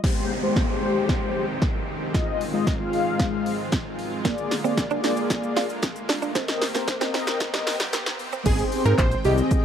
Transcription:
0.03 4.21 D#3 medium
0.03 0.32 G#3 medium
0.03 6.32 G#3 medium
0.03 4.21 C4 medium
0.03 0.32 G4 medium
0.03 2.12 G4 medium
0.03 0.32 C5 medium
0.03 kick loud
0.03 snare medium
0.03 crash medium
0.03 downlifter medium
0.03 riser medium
0.43 0.62 G#3 medium
0.43 0.62 G4 medium
0.43 0.62 C5 loud
0.56 kick loud
0.56 snare medium
0.69 1.45 G#3 medium
0.69 1.45 G4 medium
0.69 1.45 C5 medium
1.09 kick loud
1.09 snare medium
1.62 kick loud
1.62 snare medium
2.14 4.23 G#2 medium
2.14 2.43 G#3 medium
2.14 6.31 F4 medium
2.14 2.43 F4 medium
2.14 2.43 D#5 medium
2.14 kick loud
2.14 snare medium
2.14 closed hi-hat medium
2.41 open hi-hat medium
2.53 2.73 G#3 medium
2.53 2.73 F4 medium
2.53 2.73 D#5 loud
2.67 kick loud
2.67 snare medium
2.67 closed hi-hat medium
2.80 3.56 G#3 medium
2.80 3.56 F4 medium
2.80 3.56 F5 medium
2.93 open hi-hat medium
3.19 kick loud
3.19 snare medium
3.19 closed hi-hat medium
3.46 open hi-hat medium
3.72 kick loud
3.72 snare medium
3.72 closed hi-hat medium
3.99 open hi-hat medium
4.25 6.33 D3 medium
4.25 4.53 A#3 medium
4.25 4.33 A#3 medium
4.25 8.42 A#3 medium
4.25 4.53 G#4 medium
4.25 4.54 D5 medium
4.25 kick loud
4.25 snare medium
4.25 closed hi-hat medium
4.25 shaker medium
4.38 shaker soft
4.51 muted clean electric guitar stroke soft
4.51 snare medium
4.51 open hi-hat medium
4.51 shaker medium
4.64 4.83 A#3 medium
4.64 4.73 C4 medium
4.64 4.83 G#4 medium
4.64 4.83 D5 loud
4.64 shaker medium
4.77 muted clean electric guitar stroke soft
4.77 kick loud
4.77 snare medium
4.77 closed hi-hat medium
4.77 shaker medium
4.90 5.66 A#3 medium
4.90 4.99 D4 medium
4.90 5.67 G#4 medium
4.90 5.67 D5 medium
4.90 shaker soft
5.04 5.13 D4 medium
5.04 snare medium
5.04 open hi-hat medium
5.04 shaker medium
5.17 shaker medium
5.30 kick loud
5.30 snare medium
5.30 closed hi-hat medium
5.30 shaker medium
5.43 shaker soft
5.57 5.65 F4 medium
5.57 snare medium
5.57 open hi-hat medium
5.57 shaker medium
5.69 shaker medium
5.82 muted clean electric guitar stroke soft
5.82 kick loud
5.82 snare loud
5.82 closed hi-hat medium
5.82 shaker medium
5.96 shaker medium
6.09 6.18 D4 medium
6.09 snare loud
6.09 open hi-hat medium
6.09 shaker medium
6.22 6.31 D4 medium
6.22 shaker medium
6.35 8.44 D#3 medium
6.35 6.64 C4 medium
6.35 6.44 C4 medium
6.35 8.44 C4 medium
6.35 8.44 G4 medium
6.35 6.64 A#4 medium
6.35 6.64 D#5 medium
6.35 kick loud
6.35 snare loud
6.35 closed hi-hat medium
6.35 shaker medium
6.48 snare loud
6.48 shaker medium
6.62 muted clean electric guitar stroke soft
6.62 snare loud
6.62 open hi-hat medium
6.62 shaker medium
6.74 6.84 A#3 medium
6.74 6.94 C4 medium
6.74 6.94 A#4 medium
6.74 6.94 C5 loud
6.74 snare loud
6.74 shaker medium
6.88 muted clean electric guitar stroke soft
6.88 kick loud
6.88 snare loud
6.88 closed hi-hat medium
6.88 shaker medium
7.01 7.77 C4 medium
7.01 7.10 C4 medium
7.01 7.77 A#4 medium
7.01 7.77 D#5 loud
7.01 snare loud
7.01 shaker soft
7.14 7.23 C4 medium
7.14 snare loud
7.14 open hi-hat medium
7.14 shaker medium
7.27 snare loud
7.27 shaker medium
7.40 kick loud
7.40 snare loud
7.40 closed hi-hat medium
7.40 shaker medium
7.54 7.62 G3 medium
7.54 snare loud
7.54 shaker medium
7.67 muted clean electric guitar stroke soft
7.67 snare loud
7.67 open hi-hat medium
7.67 shaker medium
7.80 7.89 G3 medium
7.80 snare loud
7.80 shaker medium
7.93 8.02 A#3 medium
7.93 snare loud
7.93 closed hi-hat medium
7.93 shaker medium
8.06 muted clean electric guitar stroke soft
8.06 snare loud
8.06 shaker medium
8.19 open hi-hat medium
8.19 shaker medium
8.32 8.41 C4 medium
8.32 shaker medium
8.46 8.63 G#1 loud
8.46 9.65 D#3 medium
8.46 9.65 G#3 medium
8.46 8.55 C4 medium
8.46 9.65 C4 medium
8.46 8.55 G4 medium
8.46 8.65 G#4 loud
8.46 8.56 G#4 medium
8.46 8.56 D#5 medium
8.46 9.65 G5 medium
8.46 kick loud
8.46 closed hi-hat medium
8.46 crash loud
8.46 shaker medium
8.59 9.06 C4 medium
8.59 9.07 G4 medium
8.59 9.07 G#4 medium
8.59 9.07 C5 medium
8.59 closed hi-hat soft
8.59 shaker medium
8.72 open hi-hat medium
8.72 shaker medium
8.85 8.94 G#2 loud
8.85 8.95 A#4 medium
8.85 shaker medium
8.98 9.16 A#1 loud
8.98 9.18 C5 medium
8.98 kick loud
8.98 clap loud
8.98 closed hi-hat medium
8.98 shaker medium
9.12 closed hi-hat soft
9.12 shaker soft
9.25 9.42 C2 loud
9.25 9.65 C4 medium
9.25 9.65 G4 medium
9.25 9.34 G4 medium
9.25 9.65 G#4 medium
9.25 9.65 D#5 medium
9.25 open hi-hat medium
9.25 shaker medium
9.38 closed hi-hat medium
9.38 shaker medium
9.51 kick loud
9.51 closed hi-hat medium
9.51 shaker medium

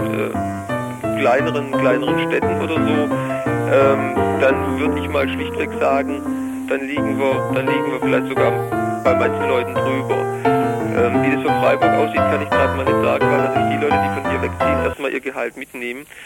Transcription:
0.00 0.21 A2 medium
0.00 0.67 C5 medium
0.34 0.56 G2 medium
0.69 0.91 B2 medium
0.69 0.91 D5 medium
1.03 1.25 A2 medium
1.03 1.25 E5 medium
1.39 1.60 B2 medium
1.39 1.60 D5 medium
1.73 1.90 C3 medium
1.73 1.94 C5 medium
1.91 2.07 D3 medium
2.07 2.29 E3 medium
2.07 2.29 B4 medium
2.42 2.64 G2 medium
2.42 2.63 A4 medium
2.76 2.98 A2 medium
2.76 3.43 C4 medium
2.76 2.93 E5 medium
2.94 3.11 D5 medium
3.11 3.32 C3 medium
3.11 3.28 C5 medium
3.29 3.46 E5 medium
3.46 3.67 A#2 medium
3.46 3.67 D4 medium
3.46 3.67 D5 medium
3.81 4.02 A2 medium
3.81 3.97 E4 medium
3.81 4.02 C5 medium
3.98 4.15 F4 medium
4.16 4.38 G2 medium
4.16 4.33 G4 medium
4.16 4.37 A#4 medium
4.34 4.50 E4 medium
4.50 4.72 F2 medium
4.50 4.67 D4 medium
4.50 4.72 G4 medium
4.68 4.85 C4 medium
4.86 6.58 F2 medium
4.86 5.07 D4 medium
4.86 6.58 A4 medium
5.21 5.38 C4 soft
5.39 5.55 A#3 soft
5.57 5.73 A3 medium
5.73 5.90 A#3 medium
5.91 6.08 C4 medium
6.08 6.25 D4 medium
6.26 6.94 C4 medium
6.97 7.18 A2 medium
6.97 7.18 C4 medium
6.97 7.30 C5 medium
7.31 7.48 A#2 medium
7.31 7.53 C5 medium
7.50 7.66 C3 medium
7.67 7.89 D3 medium
7.67 7.89 A#4 medium
7.67 8.35 C5 medium
8.02 8.24 C3 medium
8.02 8.24 A4 medium
8.36 8.58 A#2 medium
8.36 8.58 G4 medium
8.36 9.04 D5 medium
8.72 8.93 A2 medium
8.72 8.93 F4 medium
9.06 9.74 G2 medium
9.06 9.23 E4 medium
9.06 10.41 E5 medium
9.23 9.40 A4 medium
9.40 9.62 A#4 medium
9.75 10.43 A#2 medium
9.75 9.97 C5 medium
10.10 10.32 G4 medium
10.45 10.62 C3 medium
10.45 11.12 A4 medium
10.45 11.12 F5 medium
10.63 10.79 A#2 medium
10.80 10.97 A2 medium
10.97 11.14 G2 medium
11.14 11.35 C3 medium
11.14 11.35 G4 medium
11.14 11.35 E5 medium
11.48 11.70 B2 medium
11.48 11.65 B4 medium
11.48 11.70 G5 medium
11.65 11.82 C5 medium
11.82 12.04 A2 medium
11.82 12.03 D5 medium
11.82 12.04 F5 medium
12.17 12.38 G2 medium
12.17 12.38 C5 medium
12.17 12.38 E5 medium
12.52 12.73 F2 medium
12.52 12.73 B4 medium
12.52 12.73 D5 loud
12.87 13.08 A2 medium
12.87 13.08 A4 medium
12.87 13.08 C5 medium
13.21 13.43 B2 medium
13.21 13.88 G4 medium
13.21 13.38 B4 medium
13.38 13.55 E5 medium
13.56 13.77 A2 medium
13.56 13.77 F5 medium
13.91 14.12 G2 medium
13.91 14.58 B4 medium
13.91 14.12 G5 medium
14.25 14.47 F2 medium
14.25 14.46 D5 medium
14.60 14.82 E2 medium
14.60 14.77 C5 medium
14.60 14.93 E5 medium
14.78 14.93 B4 medium

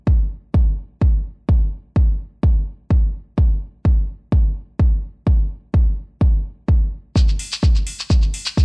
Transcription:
0.07 kick loud
0.54 kick loud
1.02 kick medium
1.49 kick loud
1.96 kick medium
2.43 kick loud
2.90 kick medium
3.38 kick loud
3.85 kick medium
4.32 kick loud
4.79 kick medium
5.27 kick loud
5.74 kick medium
6.21 kick loud
6.68 kick medium
7.16 kick loud
7.16 shekere medium
7.28 shekere soft
7.39 open hi-hat medium
7.52 shekere medium
7.63 kick loud
7.63 shekere medium
7.75 shekere soft
7.87 open hi-hat medium
8.00 shekere medium
8.10 kick loud
8.10 shekere medium
8.22 shekere soft
8.34 open hi-hat medium
8.46 shekere medium
8.57 kick loud
8.57 shekere medium

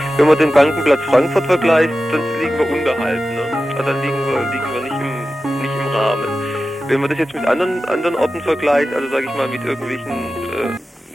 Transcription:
0.00 0.45 C#3 medium
0.00 0.13 C#4 medium
0.00 1.65 G#4 medium
0.00 0.55 C#5 medium
0.26 0.47 G#4 medium
0.53 0.78 G#2 medium
0.53 0.74 C#4 medium
0.53 1.07 F5 medium
0.80 1.01 G#4 medium
1.08 1.63 C#3 medium
1.08 1.49 C#4 medium
1.08 1.65 F5 medium
1.62 2.35 A#2 loud
1.62 2.03 A#3 medium
1.62 3.55 A#4 medium
1.62 1.90 D#5 medium
1.90 2.46 C#5 medium
2.17 2.37 F4 medium
2.43 2.68 F2 medium
2.43 2.65 A#3 medium
2.43 2.97 F5 medium
2.72 2.92 F4 medium
2.97 3.55 A#2 medium
2.97 3.39 A#3 medium
2.97 3.06 F5 medium
3.04 3.15 F#5 medium
3.13 3.55 F5 medium
3.53 4.27 C#3 medium
3.53 3.94 C#4 medium
3.53 5.17 G#4 medium
3.53 3.83 D#5 medium
3.82 4.37 C#5 medium
4.07 4.28 G#4 medium
4.35 4.60 G#2 medium
4.35 4.56 C#4 medium
4.35 4.66 F5 medium
4.62 4.83 G#4 medium
4.62 4.84 C#5 medium
4.83 4.92 F5 medium
4.90 5.39 C#3 medium
4.90 5.32 C#4 medium
4.90 5.43 D#5 medium
5.44 6.18 C#3 loud
5.44 5.86 C#4 medium
5.44 7.04 G#4 loud
5.44 7.04 C#5 medium
5.99 6.20 G#4 medium
6.26 6.51 G#2 medium
6.26 6.48 C#4 medium
6.55 6.75 G#4 medium
6.81 7.30 C#3 medium
6.81 7.22 C#4 medium
7.36 8.09 B2 medium
7.36 7.78 A#3 medium
7.36 7.65 F5 medium
7.63 7.91 F#5 medium
7.89 8.11 F#4 medium
7.89 8.19 F5 medium
8.17 8.67 F#2 medium
8.17 8.38 B3 medium
8.17 8.72 D#5 medium
8.46 8.66 F#4 medium
8.72 9.22 B2 medium
8.72 9.14 B3 medium
8.72 9.24 B4 medium
9.26 10.01 A#2 medium
9.26 9.68 A#3 medium
9.26 9.56 C#5 medium
9.54 9.80 D#5 medium
9.81 10.02 F4 medium
9.81 10.11 D#5 medium
10.09 10.58 F2 medium
10.09 10.30 A#3 medium
10.09 10.62 C#5 medium
10.36 10.57 F4 medium
10.62 10.77 G#2 medium
10.62 10.77 A#3 medium
10.62 10.77 G#4 medium

